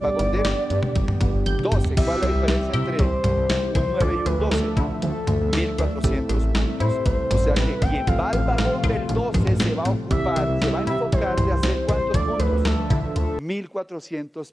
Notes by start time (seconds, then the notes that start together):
Already playing: D3 G3 B3 D4 G4 D5
0.19 G1 B3, closed hi-hat
0.32 G1
0.45 G1 G4, snare, closed hi-hat
0.70 G2, closed hi-hat
0.83 mid tom
0.95 G1 G3, kick, closed hi-hat
1.08 mid tom
1.21 G1 B3 D4 G4, kick, closed hi-hat, mid tom
1.34 G1
1.46 G1 G6, closed hi-hat, high tom
1.59 mid tom
1.72 G1 G5, closed hi-hat, mid tom
1.84 floor tom
1.97 C2 E3 G3 C4 E4 G4 E5, kick, closed hi-hat, crash
2.23 C2 G3, closed hi-hat, cowbell
2.35 C2
2.48 C2 C4, snare, closed hi-hat
2.73 C3 G4 E5, closed hi-hat
2.99 C2 G3 C5, kick, closed hi-hat
3.24 C2 G3, closed hi-hat, mid tom
3.37 C2
3.49 C2 E4, snare, closed hi-hat
3.75 C2 E4 C5, kick, closed hi-hat, cowbell
4.00 D2 D3 F3 A3 D4 F4 A4 D5 E5, kick, closed hi-hat
4.26 D2 F3 B4, closed hi-hat, cowbell
4.39 D2
4.51 D2 A3 A4, snare, closed hi-hat
4.77 D3 E4, kick, closed hi-hat
5.02 D2 F3 A4, closed hi-hat
5.27 D2 F3, closed hi-hat, mid tom
5.40 D2
5.53 D2 D4, snare, closed hi-hat
5.78 D2 D4, closed hi-hat, cowbell
6.04 A1 C3 G3 C4 E4 A4, kick, closed hi-hat
6.29 A1 G3, closed hi-hat, cowbell
6.42 A1
6.55 A1 A3, snare, closed hi-hat
6.80 A2 E4 C5, closed hi-hat
7.06 A1 G3 C5, kick, closed hi-hat
7.31 A1 G3, closed hi-hat, mid tom
7.44 A1
7.56 A1 C4 B4, snare, closed hi-hat
7.82 A1 C4 G5, kick, closed hi-hat, cowbell
8.07 A1 C3 F3 A3 C4 F4 A4 F5, kick, closed hi-hat
8.33 A1 F3, closed hi-hat
8.46 A1
8.58 A1 A3, snare, closed hi-hat
8.84 A2 F4, kick, closed hi-hat, cowbell
9.09 A1 F3, closed hi-hat
9.34 A1 F3, kick, closed hi-hat, mid tom, cowbell
9.47 A1, mid tom
9.60 A1 C4, snare, closed hi-hat
9.85 A1 C4, closed hi-hat
10.11 C2 E3 G3 C4 E4 G4 E5, kick, closed hi-hat
10.36 C2 E3, closed hi-hat, cowbell
10.49 C2
10.62 C2 G3, snare, closed hi-hat
10.87 C3 E4 E5, closed hi-hat
11.12 C2 E3 C5, kick, closed hi-hat
11.38 C2 E3, closed hi-hat, mid tom
11.51 C2
11.63 C2 C4, snare, closed hi-hat
11.89 C2 C4 C5, kick, closed hi-hat, cowbell
12.14 D2 D3 F3 A3 D4 F4 A4 D5 E5, kick, closed hi-hat
12.40 D2 F3 B4, closed hi-hat, cowbell
12.52 D2
12.65 D2 A3 A4, snare, closed hi-hat
12.90 D3 E4, kick, closed hi-hat
13.16 D2 F3 A4, closed hi-hat